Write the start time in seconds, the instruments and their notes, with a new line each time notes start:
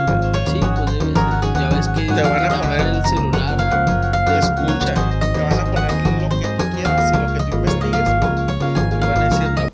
Already playing: cavaquinho C5 C#5 F5
0.07 fingered electric bass G#1, nylon-string guitar G#2 G#3 C4 F4, pandeiro
0.22 cavaquinho C5 C#5 F5, pandeiro
0.33 cavaquinho F4 C5 C#5 F5, pandeiro
0.46 fingered electric bass D#2, nylon-string guitar F#3 C#4 D#4, cavaquinho C5 C#5 F5, pandeiro
0.61 fingered electric bass G#1, nylon-string guitar G#2, cavaquinho F#4 G#4 C#5 F#5, pandeiro
0.76 cavaquinho G#4 C#5 F#5, pandeiro
0.87 cavaquinho C5, muted cavaquinho stroke, pandeiro
1.00 fingered electric bass D#2, nylon-string guitar F#3 C#4 D#4, pandeiro
1.15 fingered electric bass G#1, nylon-string guitar D#3, cavaquinho F#4 G#4 A#4 C#5 F#5, pandeiro
1.31 cavaquinho G#4 C#5 F#5, pandeiro
1.42 nylon-string guitar F#3 C#4 D#4, cavaquinho F#4 G#4 C#5 F#5, pandeiro
1.54 fingered electric bass D#2, cavaquinho G#4 C#5 F#5, pandeiro
1.70 fingered electric bass G#1, nylon-string guitar G#2 F#3 C#4 D#4, cavaquinho F#4 G#4 C#5 F#5, pandeiro
1.85 cavaquinho G#4 C#5 F#5, pandeiro
1.96 cavaquinho G#5, muted cavaquinho stroke, pandeiro
2.08 fingered electric bass G#2, nylon-string guitar F#3 C#4 D#4, cavaquinho G#4 C#5 F#5, pandeiro
2.24 fingered electric bass D#2, nylon-string guitar D#3, cavaquinho F5, pandeiro
2.39 cavaquinho G#4 C#5 F#5, pandeiro
2.50 nylon-string guitar F#3 C#4 D#4, cavaquinho F#4 G#4 C#5 D#5 F#5, pandeiro
2.63 fingered electric bass C#2, cavaquinho G#4 C#5 F#5, pandeiro
2.79 fingered electric bass F#1, nylon-string guitar F#2 F3 A#3 C#4, cavaquinho F4 A#4 C#5 F#5, pandeiro
2.93 cavaquinho A#4 C#5 F#5, pandeiro
3.04 nylon-string guitar F3 A#3 C#4, cavaquinho A#5, pandeiro
3.17 fingered electric bass C#2, pandeiro
3.33 fingered electric bass F#1, nylon-string guitar C#3, cavaquinho F4 A#4 C#5 F#5, pandeiro
3.47 nylon-string guitar F3 A#3 C#4, cavaquinho A#4 C#5 F#5, pandeiro
3.58 cavaquinho F4 A#4 C#5 F5 F#5, pandeiro
3.71 fingered electric bass C#2, nylon-string guitar F3 A#3 C#4, cavaquinho A#4 C#5 F#5, pandeiro
3.87 fingered electric bass F#1, nylon-string guitar F#2, cavaquinho F4 A#4 C#5 F#5, pandeiro
4.02 cavaquinho A#4 C#5 F#5, pandeiro
4.13 nylon-string guitar F3 A#3 C#4, cavaquinho F5, pandeiro
4.26 fingered electric bass F#2, cavaquinho A#4 C#5 F#5, pandeiro
4.42 fingered electric bass C#2, nylon-string guitar C#3, pandeiro
4.56 nylon-string guitar F3 A#3 C#4, cavaquinho A#4 C#5 F#5, pandeiro
4.67 cavaquinho F4 A#4 C#5 F#5, pandeiro
4.80 fingered electric bass C#2, nylon-string guitar F#3 C4 D#4, cavaquinho A#4 C#5 F#5, pandeiro
4.96 fingered electric bass G#1, nylon-string guitar G#2, cavaquinho F#4 G#4 C5 D#5, pandeiro
5.10 cavaquinho G#4 C5 D#5, pandeiro
5.21 nylon-string guitar F#3 C4 D#4, cavaquinho D#5, muted cavaquinho stroke, pandeiro
5.34 fingered electric bass D#2, pandeiro
5.50 fingered electric bass G#1, nylon-string guitar D#3, cavaquinho F#4 G#4 C5 D#5, pandeiro
5.64 nylon-string guitar F#3 C4 D#4, cavaquinho G#4 C5 D#5, pandeiro
5.76 cavaquinho F#4 G#4 C5 D#5 F#5, pandeiro
5.89 fingered electric bass D#2, nylon-string guitar F#3 C4 D#4, cavaquinho G#4 C5 D#5, pandeiro
6.05 fingered electric bass G#1, nylon-string guitar G#2, cavaquinho F#4 G#4 C5 D#5, pandeiro
6.19 cavaquinho G#4 C5 D#5, pandeiro
6.31 nylon-string guitar F#3 C4 D#4, cavaquinho C5, muted cavaquinho stroke, pandeiro
6.43 fingered electric bass G#2, cavaquinho G#4 C5 D#5, pandeiro
6.59 fingered electric bass F2, nylon-string guitar D#3, cavaquinho G#5, pandeiro
6.73 nylon-string guitar F#3 C4 D#4, cavaquinho G#4 C5 D#5, pandeiro
6.85 fingered electric bass D#2, cavaquinho F#4 G#4 C5 D#5 F5, pandeiro
6.98 nylon-string guitar G#3 A#3 F4, cavaquinho G#4 C5 D#5, pandeiro
7.12 fingered electric bass C#2, nylon-string guitar C#3, cavaquinho F4 A#4 C#5 F5, pandeiro
7.27 cavaquinho A#4 C#5 F5, pandeiro
7.39 cavaquinho D#5, muted cavaquinho stroke, pandeiro
7.52 fingered electric bass G#1, nylon-string guitar G#3 A#3 F4, pandeiro
7.67 fingered electric bass C#2, nylon-string guitar G#2, cavaquinho F4 A#4 C#5 F5, pandeiro
7.81 nylon-string guitar G#3 A#3 F4, cavaquinho A#4 C#5 D#5 F5, pandeiro
7.93 cavaquinho F4 A#4 C#5 F5, pandeiro
8.06 fingered electric bass G#1, nylon-string guitar G#3 A#3 F4, cavaquinho A#4 C#5 F5, pandeiro
8.22 fingered electric bass C#2, nylon-string guitar C#3 G#3 A#3 F4, cavaquinho F4 A#4 C#5 F5, pandeiro
8.37 cavaquinho A#4 C#5 F5, pandeiro
8.48 cavaquinho C#5, muted cavaquinho stroke, pandeiro
8.60 fingered electric bass C#3, nylon-string guitar G#3 A#3 F4, cavaquinho A#4 C#5 F5, pandeiro
8.75 fingered electric bass G#1, nylon-string guitar G#2, cavaquinho G#5, pandeiro
8.91 nylon-string guitar G#3 A#3 F4, cavaquinho A#4 C#5 F5, pandeiro
9.01 cavaquinho F4 A#4 C#5 F5, pandeiro
9.15 fingered electric bass G#1, nylon-string guitar G#3 A#3 F4, cavaquinho A#4 C#5 F5, pandeiro
9.30 fingered electric bass C#2, nylon-string guitar C#3, cavaquinho G#4 C#5 F5 A#5, pandeiro
9.45 cavaquinho C#5 F5 A#5, pandeiro
9.57 nylon-string guitar G#3 A#3 F4, cavaquinho D#5, pandeiro